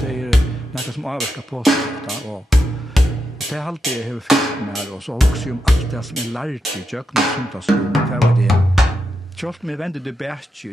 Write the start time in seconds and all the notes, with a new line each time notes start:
0.33 kick, closed hi-hat
0.78 closed hi-hat
1.20 closed hi-hat
1.65 snare, closed hi-hat
2.09 closed hi-hat
2.52 kick, closed hi-hat
2.97 kick, closed hi-hat
3.41 closed hi-hat
3.85 closed hi-hat
4.30 snare, clap, closed hi-hat
4.75 closed hi-hat
5.21 kick, closed hi-hat
5.68 kick, closed hi-hat
6.16 closed hi-hat
6.65 closed hi-hat
7.17 snare, clap
7.69 high tom
7.95 mid tom
8.22 mid tom
8.50 floor tom
8.78 kick, clap